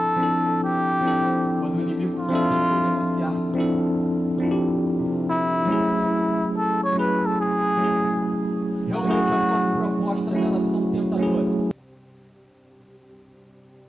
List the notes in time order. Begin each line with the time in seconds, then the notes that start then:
Already playing: F3 C4 D4 E4 A4
0.16 F3 C4 D4
0.21 E4 A4
0.64 G4
1.01 F3 C4 D4
1.06 E4 A4
2.19 F4
2.29 F3 C4 D4
2.33 A4 E5
3.54 F3 C4 D4
3.58 E4 A4
4.38 F3 C4 D4
4.43 E4 F4
4.51 G4
5.29 E4
5.65 F#3 A3 C#4
5.71 E4 G#4
6.56 A4
6.84 C#5
6.92 F#3 A3 C#4
6.97 E4 G#4 B4
7.26 A4
7.41 G#4
7.77 F#3 A3 C#4
7.82 E4 G#4
8.94 F#4
9.04 F#3 A3 C#4
9.09 E4 G#4
10.32 F#3 A3 C#4
10.36 E4 F#4
11.16 F#3 A3 C#4
11.21 E4 G#4